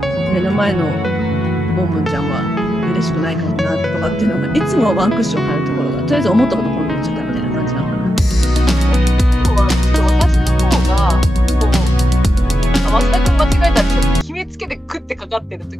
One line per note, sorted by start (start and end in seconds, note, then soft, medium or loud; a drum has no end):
0.03 4.07 F#2 medium
0.03 0.16 C#3 medium
0.03 4.07 E3 medium
0.03 4.07 A3 medium
0.03 2.06 F#4 medium
0.03 1.01 C#5 loud
0.17 0.22 E3 loud
0.30 0.42 F#3 medium
0.42 0.51 A3 medium
0.55 0.60 C#3 medium
0.68 0.80 E3 medium
0.80 0.93 C#3 medium
0.93 0.99 E3 loud
1.05 1.18 F#3 medium
1.05 1.78 B4 medium
1.19 1.27 A3 medium
1.31 1.37 C#3 medium
1.44 1.56 E3 medium
1.57 1.69 C#3 medium
1.69 1.75 E3 medium
1.82 1.94 F#3 medium
1.95 2.04 A3 medium
2.06 2.13 C#3 medium
2.06 6.10 E4 medium
2.06 2.59 A4 loud
2.20 2.32 E3 medium
2.33 2.45 C#3 medium
2.46 2.51 E3 medium
2.57 2.71 F#3 medium
2.57 2.84 G#4 medium
2.71 2.80 A3 medium
2.83 2.89 C#3 medium
2.83 3.31 F#4 medium
2.97 3.09 E3 medium
3.09 3.21 C#3 medium
3.22 3.27 E3 loud
3.35 3.47 F#3 medium
3.48 3.56 A3 medium
3.59 3.66 C#3 medium
3.59 3.86 C#5 loud
3.73 3.85 E3 medium
3.84 3.98 C#3 medium
3.84 4.63 B4 loud
3.98 4.04 E3 loud
4.11 7.13 C#3 medium
4.11 6.12 G#3 medium
4.11 4.23 G#3 medium
4.11 7.13 B3 medium
4.24 4.33 B3 medium
4.37 4.42 C#3 medium
4.49 4.61 E3 medium
4.60 4.74 C#3 medium
4.60 5.08 G#4 medium
4.75 4.80 E3 loud
4.87 4.99 G#3 medium
5.00 5.09 B3 medium
5.11 5.18 C#3 medium
5.11 5.17 E4 medium
5.26 5.38 E3 medium
5.37 5.50 C#3 medium
5.37 6.16 F#4 medium
5.51 5.56 E3 medium
5.64 5.76 G#3 medium
5.76 5.85 B3 medium
5.89 5.94 C#3 medium
6.02 6.14 E3 medium
6.13 6.27 C#3 medium
6.13 8.16 A3 medium
6.13 6.37 E4 medium
6.13 7.15 G#4 medium
6.27 6.32 E3 loud
6.39 6.52 G#3 medium
6.39 6.86 E4 medium
6.53 6.61 A3 medium
6.65 6.71 C#3 medium
6.78 6.90 E3 medium
6.89 7.03 C#3 medium
6.89 7.62 D#4 medium
7.03 7.09 E3 loud
7.16 8.17 B2 medium
7.16 8.17 F#3 medium
7.16 7.28 A3 medium
7.16 8.17 D#4 medium
7.29 7.38 B3 medium
7.41 7.47 F#3 medium
7.54 7.60 D#4 medium
7.67 7.76 F#3 medium
7.80 7.85 D#3 medium
7.92 8.01 B3 medium
8.05 8.10 F#3 medium
8.18 12.22 B1 medium
8.18 8.27 D#3 medium
8.18 14.21 B3 medium
8.18 12.21 D#4 medium
8.18 12.21 F#4 medium
8.18 10.19 D#5 medium
8.18 kick loud
8.18 closed hi-hat loud
8.18 crash loud
8.31 8.36 F#3 medium
8.31 closed hi-hat soft
8.43 8.55 B3 medium
8.43 closed hi-hat medium
8.56 8.68 D#4 medium
8.56 closed hi-hat soft
8.67 8.78 D#3 loud
8.67 8.94 C#4 medium
8.67 snare loud
8.67 clap loud
8.67 closed hi-hat loud
8.81 8.87 F#3 medium
8.81 closed hi-hat soft
8.93 9.03 D#3 medium
8.93 9.17 B3 medium
8.93 closed hi-hat soft
9.07 9.12 F#3 medium
9.07 closed hi-hat soft
9.18 9.97 B3 medium
9.18 9.32 B3 medium
9.18 kick loud
9.18 closed hi-hat medium
9.32 9.44 D#4 medium
9.32 closed hi-hat soft
9.45 9.54 D#3 loud
9.45 kick loud
9.45 closed hi-hat medium
9.58 9.63 F#3 medium
9.58 closed hi-hat soft
9.70 9.79 D#3 medium
9.70 snare loud
9.70 clap loud
9.70 closed hi-hat medium
9.83 9.88 F#3 medium
9.83 closed hi-hat soft
9.94 10.08 B3 medium
9.94 10.93 D#4 loud
9.94 closed hi-hat medium
10.08 10.20 D#4 medium
10.08 closed hi-hat soft
10.21 10.30 D#3 loud
10.21 12.23 C#5 medium
10.21 kick loud
10.21 closed hi-hat loud
10.34 10.39 F#3 medium
10.34 closed hi-hat soft
10.47 10.55 D#3 medium
10.47 closed hi-hat medium
10.59 10.65 F#3 medium
10.59 closed hi-hat soft
10.72 10.84 B3 medium
10.72 snare loud
10.72 clap loud
10.72 closed hi-hat loud
10.85 10.97 D#4 medium
10.85 closed hi-hat soft
10.97 11.06 D#3 loud
10.97 closed hi-hat soft
11.10 11.15 F#3 medium
11.10 closed hi-hat soft
11.23 11.32 D#3 medium
11.23 kick loud
11.23 closed hi-hat loud
11.35 11.41 F#3 medium
11.35 closed hi-hat soft
11.48 11.60 B3 medium
11.48 closed hi-hat medium
11.61 11.73 D#4 medium
11.61 closed hi-hat soft
11.74 11.83 D#3 loud
11.74 snare loud
11.74 clap medium
11.74 closed hi-hat medium
11.86 11.92 F#3 medium
11.86 closed hi-hat soft
11.99 12.08 D#3 medium
11.99 closed hi-hat medium
12.12 12.17 F#3 medium
12.12 closed hi-hat soft
12.25 14.21 E1 medium
12.25 12.37 G#3 medium
12.25 14.21 E4 medium
12.25 14.21 G#4 medium
12.25 14.21 C#5 medium
12.25 kick loud
12.25 closed hi-hat medium
12.37 12.49 B3 medium
12.37 closed hi-hat soft
12.50 12.59 C#3 loud
12.50 closed hi-hat medium
12.63 12.68 E3 medium
12.63 closed hi-hat soft
12.74 12.84 C#3 medium
12.74 13.01 C#4 loud
12.74 snare loud
12.74 clap medium
12.74 closed hi-hat loud
12.88 12.94 E3 medium
12.88 closed hi-hat soft
12.99 13.13 G#3 medium
12.99 13.26 B3 loud
12.99 closed hi-hat soft
13.14 13.26 B3 medium
13.14 closed hi-hat soft
13.25 13.35 C#3 loud
13.25 13.74 C#4 loud
13.25 kick loud
13.25 closed hi-hat loud
13.39 13.44 E3 medium
13.39 closed hi-hat soft
13.52 13.61 C#3 medium
13.52 kick loud
13.52 closed hi-hat medium
13.64 13.70 E3 medium
13.64 closed hi-hat soft
13.76 13.89 G#3 medium
13.76 14.21 C#4 loud
13.76 snare loud
13.76 clap loud
13.76 closed hi-hat loud
13.90 14.02 B3 medium
13.90 closed hi-hat soft
14.03 14.12 C#3 loud
14.03 closed hi-hat medium
14.15 14.21 E3 medium
14.15 closed hi-hat soft